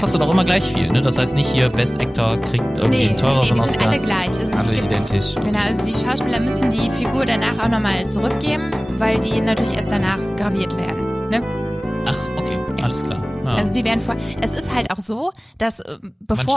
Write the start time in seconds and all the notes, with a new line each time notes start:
0.05 C2 C3 E3 B3 D4 E4 F#4 G4, cajon bass
0.31 B1 B3 D4 E4 F#4, cajon slap
0.48 G1 D4, cajon slap
0.61 B3 D4 E4 F#4
0.75 cajon slap
0.89 D2 B3 D4 E4 A4, cajon bass
1.16 C2 B3 D4 E4 G4, cajon slap
1.31 C#2, cajon slap
1.44 B3 D4 E4 A4
1.58 cajon slap
1.73 D2 D3 G3 B3 D4 G4, cajon bass
2.00 C2 G3 B3 D4 G4, cajon slap
2.15 B1, cajon slap
2.29 G3 B3 D4 G4
2.42 cajon bass, cajon slap
2.58 D2 D3 E3 G3 C4 D4 E4, cajon bass
2.83 C2 G3 C4 D4 E4, cajon slap
3.00 F#1 B4, cajon slap
3.13 G3 C4 D4 F#4
3.27 cajon slap
3.42 G1 G2 F#3 G3 A3 B3 F#4 A4, cajon bass
3.68 F#1 G3 A3 B3 F#4, cajon slap
3.84 A1 F#4, cajon slap
3.98 G3 A3 B3 D4
4.12 cajon slap
4.21 F#4
4.26 B1 B2 G3 A3 B3 D#4 G4, cajon bass
4.52 C2 A3 B3 D#4 F4, cajon slap
4.68 F#1, cajon slap
4.81 A3 B3 D#4 F4
4.94 cajon slap
5.10 G1 G2 G3 D4 E4 F#4 B4, cajon bass
5.35 A1 G3 D4 E4 F#4, cajon slap
5.52 B1, cajon slap
5.65 G3 D4 E4 F#4
5.78 G3 D4 F#4, cajon slap
5.93 D2 G3 D4 E4 A4, cajon bass
6.20 G3 D4 E4 F#4, cajon slap
6.35 G#1 E5, cajon slap
6.49 G3 D4 E4 G4
6.62 cajon slap
6.77 A1 A2 G3 A3 C#4 F4 G4 C#5, cajon bass
7.04 G1 A3 C#4 F4 G4, cajon slap
7.15 F#4
7.20 A1 G4, cajon slap
7.32 A3 C#4 F4 A4
7.47 cajon slap
7.62 C2 A3 C#4 F4 A4, cajon bass
7.89 A3 C#4 F4 G4, cajon slap
8.04 C#2, cajon slap
8.18 A3 C#4 F4 A4
8.30 cajon slap
8.46 D2 D3 C4 D4 E4 F#4 A4, cajon bass
8.72 C2 C4 D4 E4 F#4, cajon slap
8.88 B1, cajon slap
9.02 C4 D4 E4 A4
9.14 F#3 C4 E4, cajon bass, cajon slap
9.31 A1 C4 D4 E4 A4, cajon bass
9.57 C2 C4 D4 E4 F#4 C5, cajon slap
9.73 G#1 E5, cajon slap
9.86 C4 D4 E4 F#4 D5
10.00 cajon bass
10.07 cajon bass
10.15 A1 A2 E3 A3 C4 E4 G4
10.42 B1
10.49 A3 C4 E4 A4
10.57 A1 C4 E4 A4
10.70 A3 C4 E4 G4
10.98 C2 A3 C4 E4 G4
11.33 A3 C4 E4 G4
11.42 G#1 E4 G4 B4
11.54 A3 C4 E4 G4
11.82 A1 A2 D3 A3 C4 D4 F#4 C5
12.10 G1
12.17 A3 C4 D4 F#4
12.26 B1
12.39 A3 C4 D4 F#4
12.68 C2 A3 C4 D4 F#4 A4
12.94 D2
13.02 A3 C4 D4 F#4
13.10 F#1
13.23 A3 C4 D4 A4
13.51 G1 G2 G3 B3 D4 F4 F#4
13.57 F#4
13.78 B1
13.85 G3 B3 D4 G4
13.94 A1
14.08 G3 B3 D4 E4
14.36 G1 G3 B3 D4 E4
14.63 F#1
14.70 G3 B3 D4 F#4
14.79 C#2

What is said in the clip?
kostet auch immer gleich viel, ne? Das heißt nicht hier Best Actor kriegt irgendwie Nee, einen teureren nee, nee, die sind Oscar. alle gleich. Also Alle es gibt, identisch, okay. Genau, also die Schauspieler müssen die Figur danach auch nochmal zurückgeben, weil die natürlich erst danach graviert werden. Ne? Ach, okay, alles klar. Ja. Also die werden vor. Es ist halt auch so, dass äh, Wann bevor.